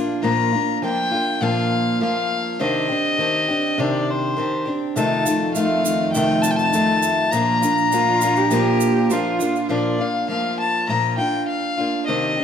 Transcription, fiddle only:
0.23 A#5
0.84 G5
1.43 F5
2.03 F5
2.62 D#5
3.80 D5
4.10 C5
4.98 A5
5.54 F5
6.12 G5
6.42 A5
6.51 G5
6.57 A5
7.31 A#5
9.71 D5
10.01 F5
10.29 F5
10.60 A5
10.89 A#5
11.18 G5
11.48 F5
12.07 D#5

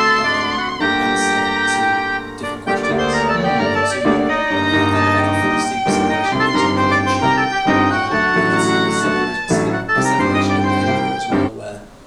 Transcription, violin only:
Already playing: C6
0.81 A#5
2.68 D5
4.51 A#5
4.95 A5
5.18 G5
6.31 C6
6.77 G5
8.11 A5
8.56 A#5
9.03 A5
9.96 G5

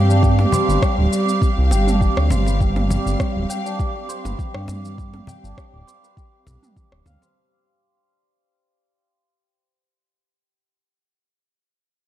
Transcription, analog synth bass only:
Already playing: G2
0.68 G1
0.98 D1
1.58 C2
1.71 G1
2.17 D2
2.31 G1
3.06 G1
3.36 D1
4.25 G1
4.54 G2
5.44 G1
5.73 D1
6.46 B1
6.92 D1
7.06 D2

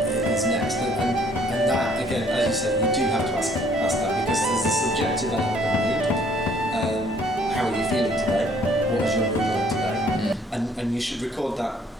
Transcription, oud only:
0.07 C4
0.25 E4
0.45 E4
0.63 F#4
0.82 G4
1.01 F#4
1.18 G4
1.36 F#4
1.55 D4
1.73 E4
2.28 D4
2.45 C4
2.84 F#4
3.01 G4
3.20 F#4
3.38 E4
3.57 D4
3.93 F#4
4.10 G4
4.27 A4
4.42 C5
4.47 B4
4.65 A4
5.01 F#4
5.37 F#4
5.55 E4
6.00 D4
6.09 A4
7.19 F#4
7.37 G4
7.55 F#4
7.74 E4
7.93 D4
8.29 D4
8.47 C4
8.65 D4
8.82 C4
9.00 E4
9.18 E4
9.36 F#4
9.54 G4
9.71 F#4
9.89 G4
10.07 F#4
10.25 D4

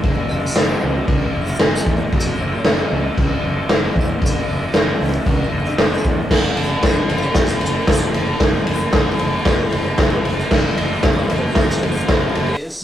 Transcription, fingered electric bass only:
0.04 F#1
0.31 F#1
0.57 F#1
0.83 C#2
1.08 C#2
1.35 F#1
1.61 F#1
1.86 E2
2.13 F#1
2.39 F#1
2.64 F#1
2.91 C#2
3.18 C#2
3.43 F#1
3.70 F#1
3.96 E2
4.22 F#1
4.49 F#1
4.76 F#1
5.01 C#2
5.27 C#2
5.52 F#1
5.79 F#1
6.05 E2
6.31 F#1
6.57 F#1
6.83 F#1
7.09 F#1
7.35 F#1
7.61 F#1
7.87 F#1
8.14 F#1
8.40 F#1
8.68 F#1
8.93 F#1
9.20 F#1
9.46 F#1
9.73 F#1
9.98 F#1
10.25 F#1
10.51 F#1
10.79 F#1
11.04 F#1
11.31 F#1
11.56 F#1
11.84 F#1
12.09 F#1
12.37 F#1

